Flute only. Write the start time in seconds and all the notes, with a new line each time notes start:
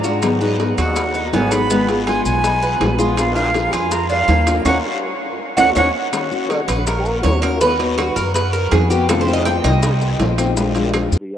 0.78 F#5
1.33 G#5
1.51 B5
2.06 G#5
2.25 G#5
3.17 F5
3.35 F5
3.72 G#5
3.92 A#5
4.10 F5
4.66 F#5
5.59 F#5
5.77 F#5